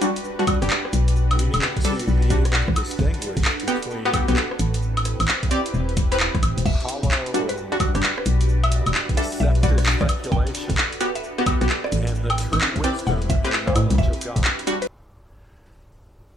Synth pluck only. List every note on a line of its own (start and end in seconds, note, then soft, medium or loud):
6.66 6.84 E5 loud
7.49 7.64 B4 medium
8.18 8.40 B4 medium
8.63 8.72 E5 medium
9.17 9.32 E5 medium
9.40 9.55 E5 medium
9.63 9.82 D5 medium
10.01 10.16 D5 medium
10.32 10.51 G5 loud
11.15 11.31 E5 medium
11.84 12.07 D5 loud
12.30 12.38 G5 medium
12.84 12.99 G5 medium
13.07 13.21 F#5 medium
13.30 13.48 E5 medium
13.67 13.83 C5 medium
13.98 14.17 E5 loud
14.82 14.87 B4 loud